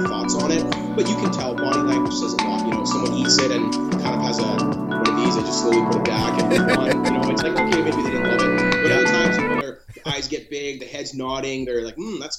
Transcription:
0.00 2.72 B2 medium
0.00 2.72 F#3 medium
0.00 3.76 D4 medium
0.05 0.23 D4 medium
0.05 kick loud
0.05 shaker soft
0.24 0.71 B3 medium
0.39 1.97 B1 medium
0.39 shaker medium
0.59 shaker soft
0.72 1.04 A3 medium
0.72 finger snap medium
0.72 kick loud
0.72 shaker soft
1.05 1.24 B3 medium
1.05 shaker medium
1.25 1.38 D4 medium
1.25 low conga medium
1.25 shaker soft
1.39 kick loud
1.39 shaker soft
1.58 1.71 F#4 medium
1.72 1.89 D4 medium
1.72 shaker medium
1.91 2.37 B3 medium
1.91 shaker soft
2.05 kick medium
2.05 shaker soft
2.39 2.71 A3 medium
2.39 finger snap medium
2.39 shaker medium
2.58 shaker soft
2.72 3.64 B1 medium
2.72 8.05 D3 medium
2.72 2.90 B3 medium
2.72 kick loud
2.72 shaker soft
2.91 3.05 D4 medium
3.05 shaker medium
3.25 8.05 A3 medium
3.25 3.37 F#4 medium
3.25 shaker soft
3.39 3.56 D4 medium
3.39 finger snap medium
3.39 kick loud
3.39 shaker soft
3.58 4.04 B3 medium
3.62 9.61 E4 medium
3.72 shaker medium
3.85 9.61 F#4 medium
3.92 low conga medium
3.92 shaker soft
4.05 4.28 D2 medium
4.05 4.37 A3 medium
4.05 kick loud
4.05 shaker soft
4.39 4.97 B1 medium
4.39 4.57 B3 medium
4.39 shaker medium
4.58 4.71 D4 medium
4.58 shaker soft
4.72 kick loud
4.72 shaker soft
4.91 5.04 F#4 medium
5.05 5.23 D4 medium
5.05 finger snap medium
5.05 shaker medium
5.25 5.71 B3 medium
5.25 low conga medium
5.25 shaker soft
5.39 kick loud
5.39 shaker soft
5.72 7.30 B1 medium
5.72 6.04 A3 medium
5.72 shaker medium
5.92 shaker soft
6.05 6.24 B3 medium
6.05 finger snap medium
6.05 kick loud
6.05 shaker soft
6.25 6.38 D4 medium
6.39 shaker medium
6.58 6.71 F#4 medium
6.58 low conga medium
6.58 shaker soft
6.72 6.89 D4 medium
6.72 kick loud
6.72 shaker soft
6.91 7.04 B3 medium
7.05 7.24 A3 medium
7.05 shaker medium
7.25 shaker soft
7.39 7.57 F#4 medium
7.39 kick medium
7.39 shaker soft
7.58 7.71 A3 medium
7.72 7.95 A1 medium
7.72 7.90 F#4 medium
7.72 finger snap medium
7.72 shaker medium
7.92 8.04 B3 medium
7.92 shaker soft
8.05 8.97 B1 medium
8.05 9.61 B2 medium
8.05 9.41 B4 loud
8.05 kick loud
8.05 shaker soft
8.25 8.37 F#4 medium
8.25 high conga medium
8.39 8.56 D4 medium
8.39 shaker medium
8.58 9.04 B3 medium
8.58 high conga medium
8.58 shaker soft
8.72 9.61 F#3 medium
8.72 finger snap medium
8.72 kick loud
8.72 muted conga soft
8.72 shaker soft
8.82 9.61 D4 medium
9.05 9.37 A3 medium
9.05 muted conga medium
9.05 high conga medium
9.05 low conga medium
9.05 shaker medium
9.24 high conga soft
9.24 low conga medium
9.24 shaker soft
9.39 9.61 D2 medium
9.39 9.57 B3 medium
9.39 9.48 A4 loud
9.39 kick loud
9.39 muted conga soft
9.39 shaker soft
9.47 9.56 B4 medium
9.55 9.61 A4 loud

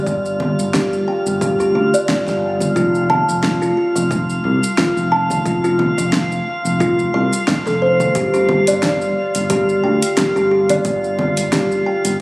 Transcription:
0.00 12.21 F4 medium
0.00 0.57 D5 medium
0.00 12.21 F5 medium
0.07 0.51 G1 medium
0.07 kick loud
0.07 shaker medium
0.25 shaker soft
0.40 low conga medium
0.59 1.01 G1 medium
0.59 shaker medium
0.74 1.06 G4 medium
0.74 kick loud
0.74 snare loud
0.74 shaker medium
0.93 shaker soft
1.08 1.40 G5 medium
1.26 1.68 G1 medium
1.26 shaker medium
1.41 1.58 G4 medium
1.41 kick loud
1.41 shaker medium
1.59 1.74 G4 medium
1.59 udu medium
1.59 shaker soft
1.75 1.89 D2 medium
1.75 1.92 G4 medium
1.94 2.59 D5 medium
1.94 shaker medium
2.09 kick loud
2.09 snare loud
2.09 shaker medium
2.27 2.70 G1 medium
2.27 snare soft
2.27 shaker soft
2.60 low conga medium
2.60 shaker medium
2.76 3.20 F1 loud
2.76 3.08 F4 medium
2.76 kick loud
2.76 shaker medium
2.95 shaker soft
3.10 3.42 A5 medium
3.10 low conga medium
3.29 3.71 F1 medium
3.29 shaker medium
3.43 3.60 F4 medium
3.43 kick loud
3.43 snare medium
3.43 shaker medium
3.62 3.76 F4 loud
3.62 shaker soft
3.77 3.94 F4 medium
3.96 4.38 F1 medium
3.96 4.61 F5 medium
3.96 shaker medium
4.11 kick loud
4.11 shaker medium
4.30 shaker soft
4.44 4.58 C2 medium
4.44 udu medium
4.63 shaker medium
4.78 5.11 F4 loud
4.78 kick loud
4.78 snare loud
4.78 shaker medium
4.97 5.39 F1 medium
4.97 shaker soft
5.12 5.44 A5 medium
5.30 low conga medium
5.30 shaker medium
5.45 5.90 F1 medium
5.45 5.62 F4 medium
5.45 kick loud
5.45 shaker medium
5.64 5.78 F4 loud
5.64 shaker soft
5.79 5.96 F4 medium
5.79 low conga medium
5.98 6.40 F1 medium
5.98 6.64 F5 medium
5.98 udu medium
5.98 shaker medium
6.13 kick loud
6.13 snare medium
6.13 shaker medium
6.32 shaker soft
6.65 7.07 F1 medium
6.65 shaker medium
6.80 6.97 F4 loud
6.80 kick loud
6.80 shaker medium
6.99 udu medium
6.99 shaker soft
7.14 7.28 C2 medium
7.14 7.32 F5 loud
7.33 shaker medium
7.48 7.66 F5 loud
7.48 kick loud
7.48 snare medium
7.48 shaker medium
7.66 8.09 F1 medium
7.66 7.81 A4 medium
7.66 snare soft
7.66 shaker soft
7.82 7.92 C5 medium
8.00 8.14 F5 medium
8.00 low conga medium
8.00 shaker medium
8.15 8.59 G1 medium
8.15 8.32 G4 medium
8.15 kick loud
8.15 closed hi-hat soft
8.15 shaker medium
8.34 8.48 G4 loud
8.34 shaker soft
8.49 8.66 G4 medium
8.49 low conga medium
8.67 9.10 G1 medium
8.67 9.33 D5 medium
8.67 closed hi-hat medium
8.67 shaker medium
8.83 kick loud
8.83 snare loud
8.83 closed hi-hat soft
8.83 shaker medium
9.02 shaker soft
9.35 9.77 G1 medium
9.35 closed hi-hat medium
9.35 shaker medium
9.50 9.82 G4 loud
9.50 kick medium
9.50 closed hi-hat soft
9.50 shaker medium
9.69 shaker soft
9.84 9.97 D2 medium
9.84 10.16 G5 medium
9.84 udu medium
10.02 closed hi-hat medium
10.02 shaker medium
10.17 10.34 G4 medium
10.17 kick loud
10.17 snare medium
10.17 closed hi-hat soft
10.17 shaker medium
10.36 10.78 G1 medium
10.36 10.50 G4 loud
10.36 shaker soft
10.51 10.68 G4 medium
10.69 11.36 D5 medium
10.69 closed hi-hat soft
10.69 low conga medium
10.69 shaker medium
10.85 11.29 G1 loud
10.85 kick loud
10.85 closed hi-hat soft
10.85 shaker medium
11.04 shaker soft
11.19 low conga medium
11.37 11.80 G1 medium
11.37 closed hi-hat medium
11.37 shaker medium
11.52 11.85 G4 medium
11.52 kick medium
11.52 snare medium
11.52 closed hi-hat soft
11.52 shaker soft
11.72 shaker soft
11.86 12.19 G5 medium
12.05 12.21 G1 medium
12.05 closed hi-hat medium
12.05 shaker medium

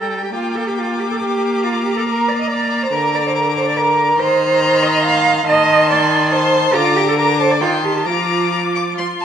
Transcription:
0.00 0.30 G3 medium
0.00 0.22 A4 medium
0.00 1.59 G5 medium
0.00 0.29 A#5 medium
0.23 0.27 G4 medium
0.33 2.89 A#3 medium
0.33 0.57 F4 medium
0.33 2.88 D6 medium
0.56 0.69 A4 medium
0.67 0.79 G4 medium
0.78 1.01 F4 medium
1.00 1.10 G4 medium
1.11 1.15 A4 medium
1.21 1.66 G4 medium
1.63 1.84 F4 medium
1.63 4.14 A#5 medium
1.85 1.96 G4 medium
1.97 2.01 A4 medium
2.07 2.30 A#4 medium
2.28 2.39 D5 medium
2.40 2.49 D#5 medium
2.50 2.85 D5 medium
2.83 2.95 C5 medium
2.92 4.16 D3 medium
2.92 3.16 A#4 medium
2.92 4.14 D6 medium
3.15 3.28 D5 medium
3.26 3.35 C5 medium
3.36 3.44 A#4 medium
3.57 3.67 C5 medium
3.67 3.78 D5 medium
3.77 4.20 A#4 medium
4.18 5.43 D#3 medium
4.18 4.84 C5 medium
4.18 5.42 A#5 medium
4.18 5.43 C6 medium
4.83 5.04 D#5 loud
5.05 5.46 F5 loud
5.46 6.71 D#3 medium
5.46 5.89 D#5 loud
5.46 6.29 A5 medium
5.46 6.30 C6 medium
5.90 6.34 D5 loud
6.30 6.76 C5 loud
6.30 6.75 A5 medium
6.30 6.77 C6 medium
6.74 7.63 D3 medium
6.74 6.98 F4 loud
6.74 7.17 A#5 medium
6.74 7.17 D6 medium
6.96 7.10 G4 loud
7.08 7.17 A4 medium
7.18 7.26 A#4 loud
7.18 7.42 A#5 medium
7.18 7.63 D6 medium
7.39 7.52 C5 medium
7.39 7.61 A5 medium
7.51 7.61 D5 medium
7.61 8.08 D#3 medium
7.61 7.70 F4 medium
7.61 7.86 G5 medium
7.61 8.07 C6 medium
7.84 7.95 G4 medium
7.84 8.07 A5 medium
7.96 8.01 G4 medium
8.06 8.98 F3 medium
8.06 9.19 F4 medium
8.06 8.47 A#5 medium
8.06 8.96 D6 medium
8.52 8.60 A#5 medium
8.76 8.84 D6 medium
8.98 9.07 F3 medium
8.98 9.22 C6 medium
8.98 9.06 C6 medium
9.20 9.24 A5 medium

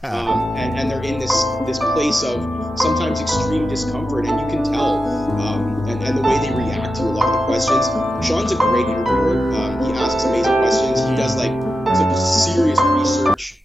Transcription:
0.27 3.29 A1 soft
0.27 1.28 A4 soft
0.27 1.31 A5 medium
0.58 0.98 E2 soft
0.83 1.24 A3 soft
1.09 1.49 C4 soft
1.30 1.74 E4 soft
1.30 1.79 C5 soft
1.30 1.82 C6 medium
1.60 2.00 C4 soft
1.81 2.24 E4 soft
1.81 2.79 D5 medium
1.81 2.82 D6 medium
2.09 2.49 A3 soft
2.34 2.74 E2 soft
2.58 2.98 A3 soft
2.80 3.23 E2 soft
2.80 3.29 C5 soft
2.80 3.32 C6 medium
3.08 3.33 A3 soft
3.29 6.21 G#1 soft
3.29 4.26 B4 soft
3.29 4.29 B5 medium
3.58 3.97 G#2 soft
3.81 4.21 B3 soft
4.07 4.46 D4 soft
4.27 4.70 E4 soft
4.27 4.75 A4 soft
4.27 4.78 A5 medium
4.56 4.95 D4 soft
4.76 5.19 E4 soft
4.76 6.20 G#4 medium
4.76 6.24 G#5 medium
5.05 5.44 B3 soft
5.28 5.67 G#2 soft
5.52 5.91 B3 soft
5.77 6.16 G#2 soft
6.01 6.26 B3 soft
6.24 9.06 A1 soft
6.24 7.19 A4 medium
6.24 7.22 A5 medium
6.50 6.89 E2 soft
6.76 7.14 A3 soft
6.99 7.37 C4 soft
7.21 7.62 E4 soft
7.21 7.67 C5 medium
7.21 7.70 C6 medium
7.48 7.85 C4 soft
7.68 8.08 E4 soft
7.68 8.59 D5 medium
7.68 8.62 D6 medium
7.95 8.32 A3 soft
8.18 8.55 E2 soft
8.41 8.78 A3 soft
8.60 9.01 E2 soft
8.60 9.05 C5 medium
8.60 9.08 C6 medium
8.87 9.10 A3 soft
9.06 11.84 C2 soft
9.06 9.98 B4 medium
9.06 10.01 B5 medium
9.32 9.70 C3 soft
9.56 9.94 A3 soft
9.80 10.17 C4 soft
9.99 10.40 E4 soft
9.99 10.44 A4 medium
9.99 10.47 A5 medium
10.25 10.62 C4 soft
10.44 11.83 G4 medium
10.44 11.86 G5 medium
10.48 10.86 E4 soft
10.72 11.09 A3 soft
10.95 11.32 C3 soft
11.17 11.55 A3 soft
11.41 11.79 C3 soft
11.65 11.88 A3 soft
11.86 13.25 F#2 medium
11.86 12.77 A4 medium
11.86 12.80 A5 medium
12.11 12.49 F#3 soft
12.36 12.73 A3 soft
12.57 12.95 C4 soft
12.78 13.19 D4 soft
12.78 13.24 C5 medium
12.78 13.27 C6 medium
13.05 13.28 C4 soft
13.26 13.34 G2 medium
13.26 13.34 D5 medium
13.26 13.34 D6 medium

